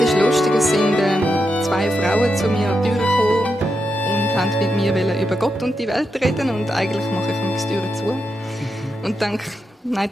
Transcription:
Already playing: D3 F#4 A4
0.07 E5, frame drum
0.24 D5
0.37 C#5, frame drum
0.51 D5
0.64 E5, frame drum
0.79 D5
0.92 E5, frame drum
1.08 F#5
1.22 G2 E4 B4 G5, frame drum
1.50 F#5
1.66 D5
1.79 D4 E5
2.11 C#4
2.39 B3 B4 D5, frame drum
2.54 F#5
2.68 G5, frame drum
2.83 A5
2.97 B4 B5, frame drum
3.30 frame drum
3.45 G5
3.60 A2 C#4 C#5 A5, frame drum
4.89 frame drum
5.22 frame drum
5.55 frame drum
5.90 frame drum
6.25 A2 C#4 E4 A5, frame drum

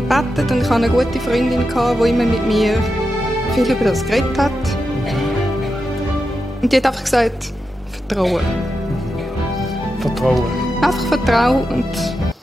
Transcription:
Already playing: G1 G3 B3 G4 B4 G5
0.14 G2 G4 B4, taiko low-mid
0.38 G2 D4 G4 B4 D5, taiko low-mid
0.62 G2 G4 A4, taiko low
0.85 E1 E2 E3 G3 E4 G4 E5 G5, taiko
1.09 E2 G4 D5
1.33 E2 G4 E5, taiko low-mid
1.56 E2 G4 E5
1.80 E4 E5, taiko low-mid
2.04 E2 G4 E5
2.27 E2 G4 E5, taiko
2.51 E2 G4 D5
2.74 E2 G4 A4 E5 A5, taiko
2.99 E2 G4 D5
3.22 E2 G4 E5, taiko low-mid
3.46 E2 G4 E5
3.69 G4 G5, taiko low-mid
3.93 E2 G4 E5
4.15 E2 C4 G4 C5 E5, taiko
4.40 E2 G4 D5
4.63 G1 G2 D3 G3 D4 G4 B4 D5 G5, taiko
4.87 G2 G4 C5
5.10 G2 D4 G4 D5, taiko low-mid
5.34 G2 F4 G4 D5 F5
5.46 E4 E5
5.58 D4 D5, taiko low-mid
5.81 G2 G4 D5
6.05 G2 G4 D5, taiko
6.29 G2 G4 C5
8.41 E1 E3 G3 B3 E4 G4 B4 E5, taiko
8.65 E1 G3 E4 G4
8.88 E1 G3 E4 G4 B4, taiko mid
9.12 E1 G3 E4 G4
9.35 E1 G3 B3 E4 G5, taiko
9.59 E1 G3 E4 G4
9.82 E1 G3 A3 E4 G4 B4 A5
10.06 E1 G3 E4 G4, taiko mid
10.30 E1 G3 B3 E4 B5, taiko
10.53 E1 G3 E4 G4
10.77 E1 G3 E4 G4 B4, taiko mid
11.01 E1 G3 E4 G4
11.24 E1 E3 G3 B3 E4 E5, taiko
11.48 E1 G3 E4 G4
11.72 E1 E3 G3 E4 G4 B4 E5
11.95 E1 G3 E4 G4, taiko mid
12.19 G1 D3 G3 B3 D4 G4 D5 G5, taiko

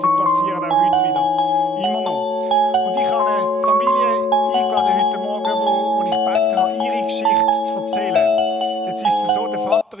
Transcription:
Already playing: E3 D#4 C#5
0.04 C#6
0.26 C6
0.71 G#5
0.93 F#5
1.16 G#5
1.38 G#5
1.84 A3 F#4 F#5
2.06 A5
2.51 G#5
2.74 F#5
2.97 G#5
3.20 C6
3.64 C#6
3.87 C6
4.32 G#5
4.54 F#5
4.77 G#5
4.99 G#5
5.45 E4 A5
5.67 G#5
6.12 F#5
6.35 E5
6.57 F#5
6.80 G#5
7.25 A5
7.48 G#5
7.93 F#5
8.15 E5
8.38 F#5
8.61 F#5
9.05 G#3 D#4 C5 G#5
9.29 F#5
9.72 E5

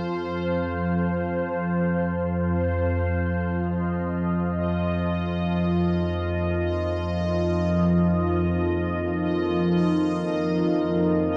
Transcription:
Already playing: F2 F3 F4 C5 F5
3.55 F3 D#5
4.89 D#4
5.32 A#4
8.51 F5

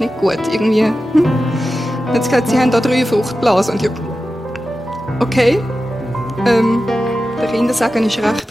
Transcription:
Already playing: E1 E2 A3 C#4 F#4 D5 E5 G5
0.17 E4
0.38 B2 E4
0.61 E4
0.81 B2 D4
1.04 E4
1.24 E1 E2 C4
1.45 D#3
1.66 F4
1.88 C5
2.07 B3 D#5
2.29 G5
2.48 A3 F5
2.69 G5
2.91 F5
3.13 G5
3.35 F5
3.57 G5
3.80 E2
4.01 E3
4.23 G4
4.45 C5
4.66 D5
4.87 B5
5.08 C2
5.28 G2
5.50 G4
5.70 C5
5.91 D5
6.14 C6
6.38 G3 G5
6.63 C6
6.88 A#3 G5
7.15 C6
7.37 D#4 G5
7.60 C6
7.82 D5
8.05 G4
8.23 G2 D4

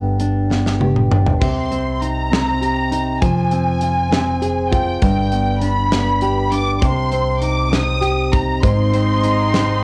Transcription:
Already playing: G1 G2 B3
0.20 D4, closed hi-hat
0.50 B3, snare
0.66 snare
0.80 G4, high tom
0.96 mid tom
1.11 D4, mid tom
1.26 floor tom
1.41 C2 C3 C6, kick, splash
1.71 C4, closed hi-hat
1.95 C6
2.01 D#4 A#5, closed hi-hat
2.32 C4, snare, closed hi-hat
2.61 G4, closed hi-hat
2.92 D#4, closed hi-hat
3.22 F1 F3 G#5, kick, closed hi-hat
3.52 C4, closed hi-hat
3.81 F4, closed hi-hat
4.11 C4, snare, closed hi-hat
4.42 G#4, closed hi-hat
4.71 F4 G5, kick, closed hi-hat
5.02 G1 G2 G5, kick, closed hi-hat
5.32 B3, closed hi-hat
5.62 D4 B5, closed hi-hat
5.92 B3, snare, closed hi-hat
6.21 G4, closed hi-hat
6.52 D4 D6, closed hi-hat
6.76 D6
6.82 C2 C3 C6, kick, closed hi-hat
7.12 C4, closed hi-hat
7.41 D#4 D6, closed hi-hat
7.71 C4 D#6, snare, closed hi-hat
8.01 G4, closed hi-hat
8.32 D#4 A#5, kick, closed hi-hat
8.62 G#1 G#2 G#3 C4 D#4 C6, kick, closed hi-hat
8.93 C4, closed hi-hat
9.23 D#4, closed hi-hat
9.54 C4, snare, closed hi-hat

